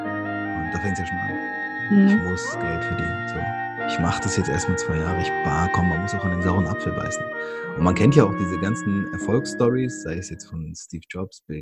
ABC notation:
X:1
M:6/8
L:1/16
Q:3/8=46
K:Eb
V:1 name="Flute"
b'12- | b'12 | b'8- b'2 z2 | a'8- a'2 z2 |]
V:2 name="Cor anglais"
e f g a g2 a4 B2 | f4 g2 f g B a B2 | g4 f d e4 B2 | _d6 z6 |]
V:3 name="Clarinet"
C12 | D12 | F8- F2 z2 | E8- E2 z2 |]
V:4 name="Harp"
[A,,CEAB]12 | [B,,B,DB]12 | [E,B,EF]12 | [F,A,EF]12 |]
V:5 name="Felt piano"
A,,6 [CEB]6 | B,,6 [B,DB]6 | E,,6 [B,EF]6 | F,,6 [A,EF]6 |]